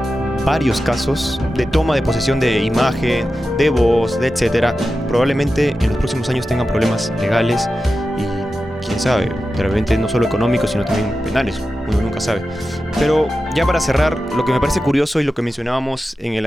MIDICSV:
0, 0, Header, 1, 6, 480
1, 0, Start_track
1, 0, Key_signature, 0, "major"
1, 0, Tempo, 679502
1, 1226, Time_signature, 6, 3, 24, 8
1, 10530, End_track
2, 0, Start_track
2, 0, Title_t, "Grand piano"
2, 0, Program_c, 0, 0
2, 0, Control_c, 0, 64, 127
2, 0, Note_on_c, 0, 48, 48
2, 0, Note_on_c, 0, 60, 54
2, 0, Note_on_c, 0, 64, 46
2, 0, Note_on_c, 0, 67, 63
2, 477, Note_off_c, 0, 48, 0
2, 1193, Note_off_c, 0, 60, 0
2, 1197, Note_off_c, 0, 64, 0
2, 1203, Note_off_c, 0, 67, 0
2, 1220, Note_on_c, 0, 52, 44
2, 1223, Note_on_c, 0, 55, 38
2, 1230, Note_on_c, 0, 60, 46
2, 1235, Control_c, 0, 64, 0
2, 1349, Control_c, 0, 64, 127
2, 1469, Note_on_c, 0, 76, 79
2, 1523, Note_off_c, 0, 76, 0
2, 1703, Note_on_c, 0, 69, 69
2, 1914, Note_off_c, 0, 52, 0
2, 1916, Note_off_c, 0, 55, 0
2, 1919, Note_off_c, 0, 60, 0
2, 1940, Note_on_c, 0, 52, 46
2, 1941, Note_on_c, 0, 58, 43
2, 1945, Note_on_c, 0, 70, 77
2, 1950, Note_on_c, 0, 62, 49
2, 1952, Note_off_c, 0, 69, 0
2, 1954, Control_c, 0, 64, 0
2, 1999, Note_off_c, 0, 70, 0
2, 2089, Control_c, 0, 64, 127
2, 2186, Note_on_c, 0, 72, 80
2, 2432, Note_on_c, 0, 70, 73
2, 2433, Note_off_c, 0, 72, 0
2, 2634, Note_off_c, 0, 52, 0
2, 2634, Note_off_c, 0, 58, 0
2, 2639, Note_off_c, 0, 62, 0
2, 2658, Note_on_c, 0, 53, 43
2, 2664, Note_on_c, 0, 69, 71
2, 2665, Note_on_c, 0, 57, 39
2, 2667, Note_on_c, 0, 60, 48
2, 2674, Control_c, 0, 64, 0
2, 2675, Note_off_c, 0, 70, 0
2, 2789, Control_c, 0, 64, 127
2, 2888, Note_off_c, 0, 69, 0
2, 2908, Note_on_c, 0, 72, 75
2, 3148, Note_on_c, 0, 74, 67
2, 3153, Note_off_c, 0, 72, 0
2, 3258, Note_off_c, 0, 74, 0
2, 3270, Note_on_c, 0, 76, 69
2, 3353, Note_off_c, 0, 53, 0
2, 3356, Note_off_c, 0, 57, 0
2, 3357, Note_off_c, 0, 60, 0
2, 3374, Note_on_c, 0, 55, 43
2, 3378, Note_on_c, 0, 59, 44
2, 3384, Note_on_c, 0, 61, 55
2, 3395, Control_c, 0, 64, 0
2, 3534, Control_c, 0, 64, 127
2, 3698, Note_off_c, 0, 55, 0
2, 3700, Note_off_c, 0, 59, 0
2, 3703, Note_off_c, 0, 61, 0
2, 3958, Note_off_c, 0, 76, 0
2, 4102, Note_on_c, 0, 54, 49
2, 4107, Note_on_c, 0, 57, 43
2, 4109, Note_on_c, 0, 62, 44
2, 4112, Control_c, 0, 64, 0
2, 4224, Control_c, 0, 64, 127
2, 4598, Note_on_c, 0, 76, 72
2, 4703, Note_off_c, 0, 76, 0
2, 4715, Note_on_c, 0, 74, 64
2, 4814, Note_off_c, 0, 54, 0
2, 4818, Note_off_c, 0, 57, 0
2, 4819, Note_off_c, 0, 62, 0
2, 4821, Note_off_c, 0, 74, 0
2, 4825, Note_on_c, 0, 54, 45
2, 4828, Note_on_c, 0, 57, 38
2, 4830, Note_on_c, 0, 62, 46
2, 4833, Note_on_c, 0, 72, 77
2, 5040, Note_off_c, 0, 54, 0
2, 5042, Note_off_c, 0, 57, 0
2, 5043, Note_off_c, 0, 62, 0
2, 5052, Note_off_c, 0, 72, 0
2, 5073, Note_on_c, 0, 74, 79
2, 5192, Note_off_c, 0, 74, 0
2, 5194, Note_on_c, 0, 76, 82
2, 5301, Note_off_c, 0, 76, 0
2, 5313, Note_on_c, 0, 79, 103
2, 5551, Control_c, 0, 64, 0
2, 5551, Note_on_c, 0, 55, 49
2, 5554, Note_on_c, 0, 59, 41
2, 5560, Note_on_c, 0, 62, 52
2, 5678, Control_c, 0, 64, 127
2, 5867, Note_off_c, 0, 55, 0
2, 5868, Note_off_c, 0, 59, 0
2, 5871, Note_off_c, 0, 62, 0
2, 6270, Note_on_c, 0, 55, 39
2, 6273, Note_on_c, 0, 59, 38
2, 6273, Note_on_c, 0, 62, 46
2, 6480, Note_off_c, 0, 79, 0
2, 6483, Note_off_c, 0, 55, 0
2, 6485, Note_off_c, 0, 59, 0
2, 6485, Note_off_c, 0, 62, 0
2, 6989, Note_on_c, 0, 55, 47
2, 6990, Note_on_c, 0, 60, 45
2, 6992, Control_c, 0, 64, 0
2, 6996, Note_on_c, 0, 64, 46
2, 6999, Note_on_c, 0, 76, 88
2, 7103, Control_c, 0, 64, 127
2, 7229, Note_off_c, 0, 76, 0
2, 7239, Note_on_c, 0, 76, 88
2, 7306, Note_off_c, 0, 55, 0
2, 7307, Note_off_c, 0, 60, 0
2, 7309, Note_off_c, 0, 64, 0
2, 7349, Note_on_c, 0, 74, 84
2, 7355, Note_off_c, 0, 76, 0
2, 7465, Note_on_c, 0, 72, 72
2, 7470, Note_off_c, 0, 74, 0
2, 7642, Note_off_c, 0, 72, 0
2, 7655, Note_on_c, 0, 77, 58
2, 7703, Note_on_c, 0, 58, 45
2, 7704, Note_off_c, 0, 77, 0
2, 7705, Note_on_c, 0, 62, 45
2, 7707, Note_on_c, 0, 76, 79
2, 7709, Note_on_c, 0, 64, 49
2, 7713, Control_c, 0, 64, 0
2, 7825, Control_c, 0, 64, 127
2, 8396, Note_off_c, 0, 58, 0
2, 8397, Note_off_c, 0, 62, 0
2, 8399, Note_off_c, 0, 64, 0
2, 8420, Note_on_c, 0, 57, 41
2, 8423, Note_on_c, 0, 60, 41
2, 8429, Note_on_c, 0, 65, 52
2, 8432, Control_c, 0, 64, 0
2, 8575, Control_c, 0, 64, 127
2, 8878, Note_off_c, 0, 76, 0
2, 9115, Note_off_c, 0, 57, 0
2, 9116, Note_off_c, 0, 60, 0
2, 9119, Note_off_c, 0, 65, 0
2, 9148, Note_on_c, 0, 77, 79
2, 9389, Note_on_c, 0, 79, 87
2, 9394, Note_off_c, 0, 77, 0
2, 9508, Note_on_c, 0, 81, 83
2, 9511, Note_off_c, 0, 79, 0
2, 9543, Note_off_c, 0, 81, 0
2, 9629, Note_on_c, 0, 84, 92
2, 9851, Note_off_c, 0, 84, 0
2, 9870, Note_on_c, 0, 57, 41
2, 9874, Note_on_c, 0, 59, 42
2, 9875, Note_on_c, 0, 86, 81
2, 9876, Control_c, 0, 64, 0
2, 9879, Note_on_c, 0, 65, 48
2, 9988, Control_c, 0, 64, 127
2, 10112, Note_on_c, 0, 83, 81
2, 10118, Note_off_c, 0, 86, 0
2, 10219, Note_off_c, 0, 83, 0
2, 10230, Note_on_c, 0, 83, 80
2, 10265, Note_off_c, 0, 83, 0
2, 10352, Note_on_c, 0, 81, 80
2, 10530, Note_off_c, 0, 57, 0
2, 10530, Note_off_c, 0, 59, 0
2, 10530, Note_off_c, 0, 65, 0
2, 10530, Note_off_c, 0, 81, 0
2, 10530, End_track
3, 0, Start_track
3, 0, Title_t, "Horn section"
3, 0, Program_c, 1, 61
3, 0, Note_on_c, 1, 60, 58
3, 0, Note_on_c, 1, 64, 55
3, 0, Note_on_c, 1, 67, 74
3, 966, Note_off_c, 1, 64, 0
3, 967, Note_off_c, 1, 60, 0
3, 996, Note_off_c, 1, 67, 0
3, 10530, End_track
4, 0, Start_track
4, 0, Title_t, "Tonewheel organ"
4, 0, Program_c, 2, 16
4, 0, Note_on_c, 2, 52, 60
4, 0, Note_on_c, 2, 55, 52
4, 0, Note_on_c, 2, 60, 50
4, 0, Note_on_c, 2, 67, 65
4, 1191, Note_off_c, 2, 55, 0
4, 1193, Note_off_c, 2, 60, 0
4, 1195, Note_off_c, 2, 52, 0
4, 1196, Note_off_c, 2, 67, 0
4, 1208, Note_on_c, 2, 55, 59
4, 1208, Note_on_c, 2, 67, 67
4, 1211, Note_on_c, 2, 52, 62
4, 1213, Note_on_c, 2, 60, 59
4, 1922, Note_off_c, 2, 67, 0
4, 1924, Note_off_c, 2, 60, 0
4, 1926, Note_off_c, 2, 52, 0
4, 1930, Note_on_c, 2, 67, 62
4, 1932, Note_on_c, 2, 60, 53
4, 1934, Note_on_c, 2, 58, 51
4, 1935, Note_on_c, 2, 52, 53
4, 1936, Note_off_c, 2, 55, 0
4, 2652, Note_off_c, 2, 60, 0
4, 2657, Note_off_c, 2, 67, 0
4, 2657, Note_on_c, 2, 69, 58
4, 2659, Note_off_c, 2, 58, 0
4, 2659, Note_on_c, 2, 57, 51
4, 2660, Note_off_c, 2, 52, 0
4, 2661, Note_on_c, 2, 60, 51
4, 2664, Note_on_c, 2, 53, 58
4, 3373, Note_off_c, 2, 57, 0
4, 3380, Note_off_c, 2, 69, 0
4, 3381, Note_on_c, 2, 57, 56
4, 3381, Note_on_c, 2, 61, 51
4, 3382, Note_off_c, 2, 60, 0
4, 3384, Note_off_c, 2, 53, 0
4, 3385, Note_on_c, 2, 52, 60
4, 3385, Note_on_c, 2, 67, 65
4, 4088, Note_off_c, 2, 57, 0
4, 4096, Note_on_c, 2, 62, 62
4, 4096, Note_on_c, 2, 69, 77
4, 4097, Note_on_c, 2, 57, 66
4, 4098, Note_on_c, 2, 54, 66
4, 4102, Note_off_c, 2, 61, 0
4, 4104, Note_off_c, 2, 52, 0
4, 4104, Note_off_c, 2, 67, 0
4, 5511, Note_off_c, 2, 57, 0
4, 5511, Note_off_c, 2, 62, 0
4, 5511, Note_off_c, 2, 69, 0
4, 5512, Note_off_c, 2, 54, 0
4, 5539, Note_on_c, 2, 62, 49
4, 5541, Note_on_c, 2, 55, 59
4, 5544, Note_on_c, 2, 71, 62
4, 5546, Note_on_c, 2, 59, 47
4, 6953, Note_off_c, 2, 62, 0
4, 6954, Note_off_c, 2, 55, 0
4, 6955, Note_off_c, 2, 71, 0
4, 6956, Note_off_c, 2, 59, 0
4, 6977, Note_on_c, 2, 60, 55
4, 6978, Note_on_c, 2, 55, 56
4, 6979, Note_on_c, 2, 64, 51
4, 6981, Note_on_c, 2, 72, 60
4, 7701, Note_off_c, 2, 55, 0
4, 7701, Note_off_c, 2, 60, 0
4, 7702, Note_off_c, 2, 64, 0
4, 7703, Note_off_c, 2, 72, 0
4, 7709, Note_on_c, 2, 70, 67
4, 7710, Note_on_c, 2, 55, 60
4, 7712, Note_on_c, 2, 64, 56
4, 7714, Note_on_c, 2, 60, 55
4, 8420, Note_off_c, 2, 60, 0
4, 8424, Note_on_c, 2, 65, 60
4, 8427, Note_off_c, 2, 70, 0
4, 8427, Note_on_c, 2, 57, 75
4, 8428, Note_off_c, 2, 55, 0
4, 8428, Note_off_c, 2, 64, 0
4, 8428, Note_on_c, 2, 71, 62
4, 8429, Note_on_c, 2, 60, 63
4, 8473, Note_off_c, 2, 71, 0
4, 8475, Note_on_c, 2, 72, 78
4, 9838, Note_off_c, 2, 65, 0
4, 9840, Note_off_c, 2, 57, 0
4, 9840, Note_off_c, 2, 60, 0
4, 9863, Note_on_c, 2, 55, 63
4, 9864, Note_off_c, 2, 72, 0
4, 9864, Note_on_c, 2, 62, 54
4, 9866, Note_on_c, 2, 70, 53
4, 9868, Note_on_c, 2, 65, 54
4, 9907, Note_on_c, 2, 71, 70
4, 9912, Note_off_c, 2, 70, 0
4, 10530, Note_off_c, 2, 55, 0
4, 10530, Note_off_c, 2, 62, 0
4, 10530, Note_off_c, 2, 65, 0
4, 10530, Note_off_c, 2, 71, 0
4, 10530, End_track
5, 0, Start_track
5, 0, Title_t, "Fingered electric bass"
5, 0, Program_c, 3, 33
5, 0, Note_on_c, 3, 36, 88
5, 958, Note_off_c, 3, 36, 0
5, 982, Note_on_c, 3, 35, 85
5, 1204, Note_off_c, 3, 35, 0
5, 1222, Note_on_c, 3, 36, 80
5, 1676, Note_off_c, 3, 36, 0
5, 1695, Note_on_c, 3, 35, 75
5, 1921, Note_off_c, 3, 35, 0
5, 1939, Note_on_c, 3, 36, 97
5, 2633, Note_off_c, 3, 36, 0
5, 2664, Note_on_c, 3, 29, 79
5, 3116, Note_off_c, 3, 29, 0
5, 3137, Note_on_c, 3, 28, 81
5, 3361, Note_off_c, 3, 28, 0
5, 3374, Note_on_c, 3, 33, 94
5, 4071, Note_off_c, 3, 33, 0
5, 4102, Note_on_c, 3, 30, 81
5, 4555, Note_off_c, 3, 30, 0
5, 4575, Note_on_c, 3, 28, 85
5, 4800, Note_off_c, 3, 28, 0
5, 4812, Note_on_c, 3, 33, 86
5, 5509, Note_off_c, 3, 33, 0
5, 5542, Note_on_c, 3, 31, 90
5, 5994, Note_off_c, 3, 31, 0
5, 6017, Note_on_c, 3, 29, 83
5, 6241, Note_off_c, 3, 29, 0
5, 6258, Note_on_c, 3, 38, 81
5, 6953, Note_off_c, 3, 38, 0
5, 6978, Note_on_c, 3, 36, 86
5, 7433, Note_off_c, 3, 36, 0
5, 7458, Note_on_c, 3, 35, 86
5, 7682, Note_off_c, 3, 35, 0
5, 7695, Note_on_c, 3, 36, 93
5, 8392, Note_off_c, 3, 36, 0
5, 8417, Note_on_c, 3, 29, 86
5, 8873, Note_off_c, 3, 29, 0
5, 8899, Note_on_c, 3, 28, 94
5, 9123, Note_off_c, 3, 28, 0
5, 9137, Note_on_c, 3, 36, 83
5, 9834, Note_off_c, 3, 36, 0
5, 9864, Note_on_c, 3, 31, 88
5, 10318, Note_off_c, 3, 31, 0
5, 10344, Note_on_c, 3, 29, 89
5, 10530, Note_off_c, 3, 29, 0
5, 10530, End_track
6, 0, Start_track
6, 0, Title_t, "Drums"
6, 28, Note_on_c, 9, 42, 52
6, 99, Note_off_c, 9, 42, 0
6, 270, Note_on_c, 9, 42, 64
6, 340, Note_off_c, 9, 42, 0
6, 505, Note_on_c, 9, 39, 74
6, 528, Note_on_c, 9, 38, 50
6, 576, Note_off_c, 9, 39, 0
6, 599, Note_off_c, 9, 38, 0
6, 645, Note_on_c, 9, 38, 48
6, 716, Note_off_c, 9, 38, 0
6, 869, Note_on_c, 9, 45, 57
6, 940, Note_off_c, 9, 45, 0
6, 987, Note_on_c, 9, 43, 87
6, 1058, Note_off_c, 9, 43, 0
6, 1105, Note_on_c, 9, 43, 74
6, 1176, Note_off_c, 9, 43, 0
6, 1223, Note_on_c, 9, 42, 76
6, 1224, Note_on_c, 9, 36, 104
6, 1293, Note_off_c, 9, 42, 0
6, 1295, Note_off_c, 9, 36, 0
6, 1459, Note_on_c, 9, 42, 45
6, 1530, Note_off_c, 9, 42, 0
6, 1699, Note_on_c, 9, 42, 56
6, 1769, Note_off_c, 9, 42, 0
6, 1935, Note_on_c, 9, 42, 74
6, 1953, Note_on_c, 9, 38, 88
6, 2006, Note_off_c, 9, 42, 0
6, 2024, Note_off_c, 9, 38, 0
6, 2186, Note_on_c, 9, 42, 40
6, 2192, Note_on_c, 9, 38, 30
6, 2256, Note_off_c, 9, 42, 0
6, 2263, Note_off_c, 9, 38, 0
6, 2422, Note_on_c, 9, 42, 52
6, 2493, Note_off_c, 9, 42, 0
6, 2659, Note_on_c, 9, 42, 79
6, 2664, Note_on_c, 9, 36, 119
6, 2730, Note_off_c, 9, 42, 0
6, 2735, Note_off_c, 9, 36, 0
6, 2903, Note_on_c, 9, 42, 44
6, 2974, Note_off_c, 9, 42, 0
6, 3145, Note_on_c, 9, 42, 61
6, 3216, Note_off_c, 9, 42, 0
6, 3378, Note_on_c, 9, 42, 79
6, 3396, Note_on_c, 9, 38, 92
6, 3449, Note_off_c, 9, 42, 0
6, 3467, Note_off_c, 9, 38, 0
6, 3633, Note_on_c, 9, 42, 41
6, 3703, Note_off_c, 9, 42, 0
6, 3863, Note_on_c, 9, 36, 75
6, 3867, Note_on_c, 9, 42, 60
6, 3934, Note_off_c, 9, 36, 0
6, 3938, Note_off_c, 9, 42, 0
6, 4101, Note_on_c, 9, 42, 80
6, 4104, Note_on_c, 9, 36, 113
6, 4171, Note_off_c, 9, 42, 0
6, 4174, Note_off_c, 9, 36, 0
6, 4341, Note_on_c, 9, 42, 51
6, 4412, Note_off_c, 9, 42, 0
6, 4577, Note_on_c, 9, 42, 55
6, 4648, Note_off_c, 9, 42, 0
6, 4813, Note_on_c, 9, 42, 75
6, 4831, Note_on_c, 9, 38, 84
6, 4883, Note_off_c, 9, 42, 0
6, 4901, Note_off_c, 9, 38, 0
6, 5070, Note_on_c, 9, 42, 42
6, 5076, Note_on_c, 9, 38, 32
6, 5140, Note_off_c, 9, 42, 0
6, 5146, Note_off_c, 9, 38, 0
6, 5301, Note_on_c, 9, 42, 53
6, 5372, Note_off_c, 9, 42, 0
6, 5540, Note_on_c, 9, 42, 84
6, 5543, Note_on_c, 9, 36, 117
6, 5611, Note_off_c, 9, 42, 0
6, 5614, Note_off_c, 9, 36, 0
6, 5781, Note_on_c, 9, 42, 49
6, 5852, Note_off_c, 9, 42, 0
6, 6022, Note_on_c, 9, 42, 52
6, 6093, Note_off_c, 9, 42, 0
6, 6274, Note_on_c, 9, 38, 51
6, 6345, Note_off_c, 9, 38, 0
6, 6390, Note_on_c, 9, 38, 43
6, 6461, Note_off_c, 9, 38, 0
6, 6498, Note_on_c, 9, 48, 62
6, 6569, Note_off_c, 9, 48, 0
6, 6615, Note_on_c, 9, 47, 60
6, 6686, Note_off_c, 9, 47, 0
6, 6741, Note_on_c, 9, 45, 84
6, 6812, Note_off_c, 9, 45, 0
6, 6860, Note_on_c, 9, 43, 72
6, 6931, Note_off_c, 9, 43, 0
6, 6978, Note_on_c, 9, 42, 86
6, 6981, Note_on_c, 9, 36, 115
6, 7048, Note_off_c, 9, 42, 0
6, 7052, Note_off_c, 9, 36, 0
6, 7222, Note_on_c, 9, 42, 49
6, 7293, Note_off_c, 9, 42, 0
6, 7460, Note_on_c, 9, 42, 60
6, 7531, Note_off_c, 9, 42, 0
6, 7695, Note_on_c, 9, 39, 76
6, 7702, Note_on_c, 9, 42, 82
6, 7720, Note_on_c, 9, 38, 86
6, 7766, Note_off_c, 9, 39, 0
6, 7772, Note_off_c, 9, 42, 0
6, 7790, Note_off_c, 9, 38, 0
6, 7951, Note_on_c, 9, 42, 45
6, 7957, Note_on_c, 9, 38, 32
6, 8022, Note_off_c, 9, 42, 0
6, 8028, Note_off_c, 9, 38, 0
6, 8183, Note_on_c, 9, 42, 58
6, 8254, Note_off_c, 9, 42, 0
6, 8422, Note_on_c, 9, 36, 120
6, 8423, Note_on_c, 9, 42, 81
6, 8492, Note_off_c, 9, 36, 0
6, 8494, Note_off_c, 9, 42, 0
6, 8664, Note_on_c, 9, 42, 53
6, 8734, Note_off_c, 9, 42, 0
6, 8904, Note_on_c, 9, 42, 60
6, 8975, Note_off_c, 9, 42, 0
6, 9137, Note_on_c, 9, 39, 80
6, 9142, Note_on_c, 9, 42, 74
6, 9160, Note_on_c, 9, 38, 90
6, 9208, Note_off_c, 9, 39, 0
6, 9212, Note_off_c, 9, 42, 0
6, 9230, Note_off_c, 9, 38, 0
6, 9393, Note_on_c, 9, 42, 45
6, 9464, Note_off_c, 9, 42, 0
6, 9623, Note_on_c, 9, 36, 84
6, 9625, Note_on_c, 9, 42, 62
6, 9693, Note_off_c, 9, 36, 0
6, 9696, Note_off_c, 9, 42, 0
6, 9864, Note_on_c, 9, 36, 122
6, 9864, Note_on_c, 9, 42, 86
6, 9934, Note_off_c, 9, 42, 0
6, 9935, Note_off_c, 9, 36, 0
6, 10102, Note_on_c, 9, 42, 52
6, 10173, Note_off_c, 9, 42, 0
6, 10346, Note_on_c, 9, 42, 58
6, 10417, Note_off_c, 9, 42, 0
6, 10530, End_track
0, 0, End_of_file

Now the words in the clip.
varios casos de toma de posesión de imagen, de voz, de etcétera. Probablemente en los próximos años tengan problemas legales y quién sabe, de repente no solo económicos, sino también penales, uno nunca sabe. Pero ya para cerrar, lo que me parece curioso y lo que mencionábamos en el